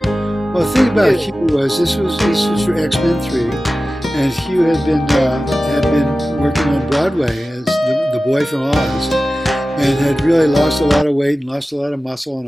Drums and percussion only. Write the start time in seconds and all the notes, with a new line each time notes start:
0.04 kick
0.76 kick, clap
1.49 kick
2.20 kick, clap
2.93 kick
3.29 tambourine
3.65 kick, clap
4.02 tambourine
4.38 kick
4.74 tambourine
5.10 kick, clap
5.47 tambourine
5.83 kick
6.19 tambourine
6.55 kick, clap
6.92 clap, tambourine
7.28 kick, crash
8.73 kick, crash
9.10 tambourine
9.46 kick, clap
9.83 tambourine
10.19 kick
10.55 tambourine
10.91 kick, clap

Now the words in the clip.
Well, the thing about Hugh. Was this was this was for X Men Three, and Hugh had been uh, had been working on Broadway as the the boy from Oz, and had really lost a lot of weight and lost a lot of muscle and